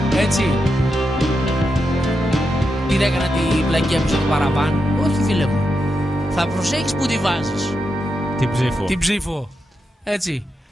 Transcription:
0.00 0.65 G2 medium
0.00 0.63 G3 medium
0.00 0.63 A#3 medium
0.00 0.65 A#3 medium
0.00 0.63 D4 medium
0.00 0.63 A#4 medium
0.11 0.36 G1 medium
0.11 0.65 D4 medium
0.11 snare medium
0.11 ride medium
0.37 0.64 G1 medium
0.37 0.64 G4 medium
0.37 ride soft
0.64 0.91 C2 medium
0.64 1.75 C3 medium
0.64 1.74 G3 medium
0.64 4.08 C4 medium
0.64 1.74 E4 medium
0.64 4.09 C5 medium
0.64 kick medium
0.64 ride medium
0.79 kick medium
0.92 1.18 C2 medium
0.92 1.75 G4 medium
0.92 ride medium
1.19 1.46 C2 medium
1.19 1.75 G3 medium
1.19 snare medium
1.19 ride medium
1.47 1.74 C2 medium
1.47 1.75 E3 medium
1.47 ride medium
1.62 kick medium
1.75 2.02 F1 medium
1.75 2.61 F2 medium
1.75 2.61 A3 medium
1.75 2.61 F4 medium
1.75 kick medium
1.75 ride medium
2.03 2.30 A#1 medium
2.03 2.61 A3 soft
2.03 ride soft
2.31 2.59 F1 medium
2.31 2.60 C4 medium
2.31 snare medium
2.31 ride medium
2.61 2.89 C2 medium
2.61 4.11 C3 medium
2.61 4.10 G3 soft
2.61 4.10 E4 soft
2.61 kick medium
2.61 ride soft
2.90 3.18 C2 medium
2.90 4.12 C4 medium
2.90 ride medium
3.20 3.48 C2 medium
3.20 4.12 E4 medium
3.20 ride soft
3.37 snare soft
3.50 3.79 C2 medium
3.50 4.11 G3 medium
3.50 snare medium
3.50 ride medium
3.80 4.10 F1 medium
3.80 4.11 E3 soft
3.80 snare soft
3.98 snare medium
4.10 8.81 G1 medium
4.10 8.82 G2 medium
4.10 8.83 D3 medium
4.10 8.79 G3 medium
4.10 8.84 G3 medium
4.10 8.80 A#3 medium
4.10 8.85 A#3 medium
4.10 8.80 D4 soft
4.10 8.85 D4 medium
4.10 8.86 G4 medium
4.10 8.81 A#4 medium
4.10 snare medium
4.10 crash medium

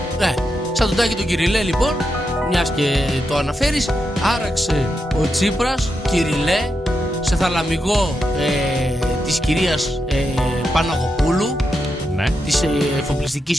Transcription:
0.00 0.37 E3 medium
0.00 0.37 F#4 medium
0.00 0.37 B4 medium
0.00 2.56 C5 medium
0.00 0.38 D#5 medium
0.00 2.15 F#5 medium
0.00 0.33 A5 medium
0.11 0.30 E1 medium
0.11 closed hi-hat medium
0.37 0.58 E1 loud
0.37 1.15 E3 medium
0.37 1.38 F#4 medium
0.37 1.39 B4 medium
0.37 1.39 D#5 medium
0.37 1.39 A5 medium
0.37 kick loud
0.37 closed hi-hat medium
0.65 closed hi-hat medium
0.79 0.88 E1 medium
0.79 kick medium
0.92 1.12 E1 loud
0.92 snare loud
0.92 closed hi-hat medium
1.19 1.39 E1 loud
1.19 closed hi-hat medium
1.46 1.66 E1 loud
1.46 kick medium
1.46 closed hi-hat medium
1.73 1.93 E1 loud
1.73 2.49 F#4 medium
1.73 2.49 B4 medium
1.73 2.00 D#5 medium
1.73 1.99 A5 medium
1.73 1.98 B5 medium
1.73 kick medium
1.73 closed hi-hat medium
2.00 2.20 E1 loud
2.00 2.17 G5 medium
2.00 2.13 A5 medium
2.00 2.13 F#6 medium
2.00 snare loud
2.00 closed hi-hat medium
2.14 2.18 F#5 medium
2.14 2.40 D#6 medium
2.19 2.35 F#5 medium
2.27 2.46 E1 medium
2.27 closed hi-hat medium
2.36 2.41 D#5 medium
2.42 2.67 D#5 medium
2.42 2.67 B5 medium
2.53 2.74 E1 medium
2.53 3.31 E3 medium
2.53 3.55 G4 medium
2.53 3.55 B4 medium
2.53 3.55 E5 medium
2.53 3.55 F#5 medium
2.53 kick loud
2.53 closed hi-hat medium
2.81 closed hi-hat medium
2.95 3.05 E1 medium
2.95 kick medium
3.08 3.28 E1 medium
3.08 snare loud
3.08 closed hi-hat medium
3.35 3.54 E1 loud
3.35 closed hi-hat medium
3.62 3.82 E1 medium
3.62 kick medium
3.62 closed hi-hat medium
3.88 4.09 E1 loud
3.88 4.64 G4 medium
3.88 4.65 B4 medium
3.88 4.65 E5 medium
3.88 4.65 F#5 medium
3.88 kick medium
3.88 closed hi-hat medium
4.16 4.36 E1 loud
4.16 snare loud
4.16 closed hi-hat medium
4.43 4.63 E1 medium
4.43 closed hi-hat medium
4.69 4.90 E1 loud
4.69 5.47 E3 medium
4.69 5.70 G4 medium
4.69 5.71 B4 medium
4.69 5.71 E5 medium
4.69 5.71 F#5 medium
4.69 kick loud
4.69 closed hi-hat medium
4.97 closed hi-hat medium
5.11 5.21 E1 loud
5.11 kick medium
5.24 5.44 E1 medium
5.24 snare loud
5.24 closed hi-hat medium
5.51 5.71 E1 medium
5.51 closed hi-hat medium
5.78 5.98 E1 medium
5.78 kick medium
5.78 closed hi-hat medium
6.05 6.25 E1 medium
6.05 6.81 G4 medium
6.05 6.32 B4 medium
6.05 6.81 E5 medium
6.05 6.81 F#5 medium
6.05 kick medium
6.05 closed hi-hat medium
6.32 6.52 E1 medium
6.32 6.83 B4 medium
6.32 snare loud
6.32 closed hi-hat medium
6.59 6.79 E1 medium
6.59 closed hi-hat medium
6.86 7.06 E1 loud
6.86 7.64 E3 medium
6.86 7.87 F#4 medium
6.86 7.87 B4 medium
6.86 7.88 D#5 medium
6.86 7.88 F#5 medium
6.86 kick medium
6.86 closed hi-hat medium
7.13 closed hi-hat medium
7.27 7.37 E1 loud
7.27 kick medium
7.41 7.60 E1 loud
7.41 snare loud
7.41 closed hi-hat medium
7.68 7.87 E1 loud
7.68 closed hi-hat medium
7.95 8.14 E1 loud
7.95 kick medium
7.95 closed hi-hat medium
8.21 8.41 E1 medium
8.21 8.97 F#4 medium
8.21 8.97 B4 medium
8.21 8.98 D#5 medium
8.21 8.98 F#5 medium
8.21 kick medium
8.21 closed hi-hat medium
8.48 8.69 E1 medium
8.48 snare loud
8.48 closed hi-hat medium
8.75 8.95 E1 medium
8.75 closed hi-hat medium
9.01 9.22 E1 loud
9.01 9.80 E3 medium
9.01 10.03 F#4 medium
9.01 10.03 B4 medium
9.01 10.03 D#5 medium
9.01 10.04 F#5 medium
9.01 kick loud
9.01 closed hi-hat medium
9.30 closed hi-hat medium
9.44 9.53 E1 loud
9.44 kick medium
9.57 9.77 E1 loud
9.57 snare loud
9.57 closed hi-hat medium
9.84 10.04 E1 medium
9.84 closed hi-hat medium
10.11 10.30 E1 loud
10.11 kick medium
10.11 closed hi-hat medium
10.37 10.57 E1 loud
10.37 11.13 F#4 medium
10.37 11.13 B4 medium
10.37 11.14 D#5 medium
10.37 11.14 A5 medium
10.37 kick medium
10.37 closed hi-hat medium
10.64 10.85 E1 loud
10.64 10.90 G5 medium
10.64 snare loud
10.64 closed hi-hat medium
10.92 11.12 E1 medium
10.92 11.17 F#5 medium
10.92 open hi-hat medium
11.18 11.38 D2 medium
11.18 11.96 D3 medium
11.18 12.20 F#4 medium
11.18 12.20 A4 medium
11.18 12.20 D5 medium
11.18 12.20 F#5 medium
11.18 kick loud
11.18 closed hi-hat medium
11.46 closed hi-hat medium
11.60 11.69 D2 medium
11.60 kick medium
11.73 11.93 D2 loud
11.73 snare loud
11.73 closed hi-hat medium
12.00 12.20 D2 loud
12.00 closed hi-hat medium
12.27 12.47 D2 loud
12.27 kick medium
12.27 closed hi-hat medium
12.53 12.74 D2 loud
12.53 13.27 F#4 medium
12.53 13.27 A4 medium
12.53 13.27 D5 medium
12.53 13.27 F#5 medium
12.53 kick medium
12.53 closed hi-hat medium
12.81 13.01 D2 loud
12.81 snare loud
12.81 closed hi-hat medium
13.08 13.27 D2 medium
13.08 open hi-hat medium

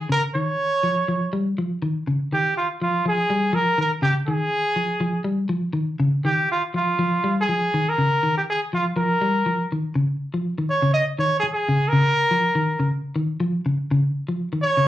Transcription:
0.09 0.29 C#3 loud
0.09 0.22 A#4 loud
0.35 0.55 D#3 medium
0.35 1.29 C#5 loud
0.83 1.03 F3 medium
1.08 1.28 F3 medium
1.33 1.53 G3 medium
1.58 1.78 F3 medium
1.82 2.02 D#3 medium
2.07 2.27 C#3 medium
2.33 2.52 D#3 medium
2.33 2.55 G4 medium
2.57 2.68 F4 medium
2.82 3.01 F3 medium
2.82 3.04 F4 medium
3.06 3.26 F3 medium
3.06 3.56 G#4 medium
3.30 3.50 G3 medium
3.53 3.74 F3 medium
3.53 3.79 A#4 loud
3.78 3.99 D#3 medium
3.78 3.91 A#4 medium
4.02 4.23 C#3 medium
4.02 4.14 G4 loud
4.27 4.48 D#3 medium
4.27 5.22 G#4 loud
4.76 4.97 F3 medium
5.00 5.21 F3 medium
5.24 5.46 G3 medium
5.49 5.70 F3 medium
5.73 5.95 D#3 medium
6.00 6.20 C#3 medium
6.25 6.45 D#3 medium
6.25 6.48 G4 medium
6.52 6.62 F4 medium
6.74 6.95 F3 medium
6.74 7.34 F4 medium
6.99 7.19 F3 loud
7.24 7.44 G3 medium
7.41 7.90 G#4 loud
7.49 7.69 F3 medium
7.74 7.94 D#3 medium
7.89 8.37 A#4 loud
7.98 8.19 C#3 medium
8.23 8.43 D#3 medium
8.37 8.42 G4 medium
8.50 8.60 G#4 medium
8.73 8.93 F3 medium
8.73 8.85 F4 medium
8.96 9.17 F3 medium
8.96 9.67 A#4 medium
9.21 9.42 G3 medium
9.46 9.66 F3 medium
9.72 9.92 D#3 medium
9.95 10.16 C#3 medium
10.34 10.54 F3 medium
10.58 10.78 D#3 medium
10.70 10.92 C#5 loud
10.82 11.03 C#3 medium
10.94 11.05 D#5 loud
11.19 11.39 D#3 medium
11.19 11.39 C#5 loud
11.40 11.46 G#4 loud
11.40 muted clean electric guitar stroke medium
11.53 11.90 G#4 medium
11.69 11.88 C#3 medium
11.88 12.88 A#4 loud
11.93 12.13 C#3 medium
12.31 12.51 F3 medium
12.55 12.75 D#3 medium
12.80 13.00 C#3 medium
13.16 13.36 D#3 medium
13.40 13.60 F3 medium
13.66 13.85 C#3 medium
13.91 14.10 C#3 loud
14.29 14.48 F3 medium
14.53 14.72 D#3 medium
14.62 14.87 C#5 loud
14.77 14.87 C#3 medium

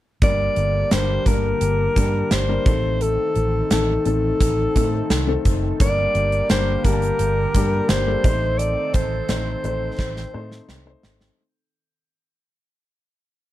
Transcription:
0.22 0.47 G1 medium
0.22 2.63 D3 medium
0.22 0.73 G3 medium
0.22 2.64 A#3 medium
0.22 0.73 A#3 medium
0.22 0.73 D4 medium
0.22 2.64 G4 medium
0.22 0.73 A#4 medium
0.22 0.95 D5 loud
0.22 kick loud
0.22 closed hi-hat medium
0.56 0.82 G1 medium
0.56 closed hi-hat medium
0.91 1.17 G1 medium
0.91 1.17 G3 medium
0.91 1.17 A#3 medium
0.91 1.17 D4 medium
0.91 1.18 A#4 medium
0.91 1.29 C5 medium
0.91 snare loud
0.91 closed hi-hat medium
1.26 1.51 G1 medium
1.26 1.77 G3 medium
1.26 1.77 A#3 medium
1.26 1.78 D4 medium
1.26 2.34 A#4 medium
1.26 1.78 A#4 medium
1.26 kick medium
1.26 closed hi-hat medium
1.61 1.86 G1 loud
1.61 closed hi-hat medium
1.96 2.21 G2 medium
1.96 2.34 G3 medium
1.96 2.35 A#3 medium
1.96 2.35 D4 medium
1.96 2.35 A#4 medium
1.96 kick medium
1.96 closed hi-hat medium
2.31 2.56 G1 medium
2.31 3.04 C5 medium
2.31 snare loud
2.31 closed hi-hat medium
2.49 2.66 G3 medium
2.49 2.66 A#3 medium
2.49 2.66 D4 medium
2.49 2.67 A#4 medium
2.66 3.16 A1 medium
2.66 3.50 D#3 medium
2.66 5.77 D#3 medium
2.66 3.50 A3 medium
2.66 3.50 C4 medium
2.66 5.77 C4 medium
2.66 5.77 A4 medium
2.66 3.50 A4 medium
2.66 kick loud
2.66 closed hi-hat medium
3.01 3.71 A4 medium
3.01 closed hi-hat medium
3.35 3.61 A1 medium
3.35 closed hi-hat medium
3.71 3.96 A1 medium
3.71 3.97 D#3 medium
3.71 3.97 A3 medium
3.71 3.97 C4 medium
3.71 4.04 A4 medium
3.71 3.97 A4 medium
3.71 snare loud
3.71 closed hi-hat medium
4.05 4.31 A1 medium
4.05 4.57 D#3 medium
4.05 4.57 A3 medium
4.05 4.57 C4 medium
4.05 5.42 A4 medium
4.05 4.57 A4 medium
4.05 closed hi-hat medium
4.41 4.66 A1 medium
4.41 kick medium
4.41 closed hi-hat medium
4.76 5.01 A2 medium
4.76 5.14 D#3 medium
4.76 5.14 A3 medium
4.76 5.14 C4 medium
4.76 5.14 A4 medium
4.76 kick medium
4.76 closed hi-hat medium
5.10 5.35 C2 medium
5.10 snare loud
5.10 closed hi-hat medium
5.27 5.66 D#3 medium
5.27 5.66 A3 medium
5.27 5.66 C4 medium
5.27 5.66 A4 medium
5.45 5.71 F#1 medium
5.45 kick medium
5.45 closed hi-hat medium
5.80 6.05 G1 medium
5.80 8.22 D3 medium
5.80 6.31 G3 medium
5.80 6.31 A#3 medium
5.80 8.22 A#3 medium
5.80 6.31 D4 medium
5.80 8.22 G4 medium
5.80 6.32 A#4 medium
5.80 6.46 D5 loud
5.80 kick loud
5.80 closed hi-hat medium
6.15 6.40 G1 medium
6.15 closed hi-hat medium
6.32 closed hi-hat soft
6.49 6.75 G1 loud
6.49 6.75 G3 medium
6.49 6.75 A#3 medium
6.49 6.76 D4 medium
6.49 6.76 A#4 medium
6.49 6.86 C5 medium
6.49 snare loud
6.49 closed hi-hat medium
6.84 7.10 G1 medium
6.84 7.35 G3 medium
6.84 7.36 A#3 medium
6.84 7.36 D4 medium
6.84 6.92 G4 medium
6.84 7.91 A#4 loud
6.84 kick medium
6.84 closed hi-hat medium
6.92 7.39 A5 medium
7.02 closed hi-hat medium
7.19 7.45 G1 loud
7.19 closed hi-hat loud
7.54 7.80 G2 medium
7.54 7.93 G3 medium
7.54 7.93 A#3 medium
7.54 7.93 D4 medium
7.54 7.93 G4 medium
7.54 kick medium
7.54 closed hi-hat medium
7.89 8.15 G1 medium
7.89 8.60 C5 medium
7.89 snare loud
7.89 closed hi-hat medium
8.06 8.24 G3 medium
8.06 8.24 A#3 medium
8.06 8.24 D4 medium
8.06 8.25 A4 medium
8.24 8.75 A1 medium
8.24 11.35 D#3 medium
8.24 9.08 A3 medium
8.24 9.08 C4 medium
8.24 11.36 C4 medium
8.24 9.08 D#4 medium
8.24 11.36 A4 medium
8.24 9.08 C5 medium
8.24 kick loud
8.24 closed hi-hat medium
8.59 8.96 D5 medium
8.59 closed hi-hat medium
8.94 9.19 A1 medium
8.94 11.03 C5 medium
8.94 kick medium
8.94 closed hi-hat medium
9.28 9.54 A1 medium
9.28 9.54 A3 medium
9.28 9.54 C4 medium
9.28 9.55 D#4 medium
9.28 9.55 C5 medium
9.28 snare loud
9.28 closed hi-hat medium
9.64 9.89 A1 medium
9.64 10.15 A3 medium
9.64 10.15 C4 medium
9.64 10.15 D#4 medium
9.64 10.15 C5 medium
9.64 closed hi-hat medium
9.99 10.24 A1 loud
9.99 kick medium
9.99 snare medium
10.17 snare soft
10.33 10.59 A2 medium
10.33 10.72 A3 medium
10.33 10.72 C4 medium
10.33 10.72 D#4 medium
10.33 10.72 C5 medium
10.52 snare medium
10.69 10.94 C2 medium
10.69 snare medium
10.86 11.24 A3 medium
10.86 11.24 C4 medium
10.86 11.25 D#4 medium
10.86 11.25 C5 medium
11.03 11.29 G#1 medium
11.03 snare medium
11.21 snare medium

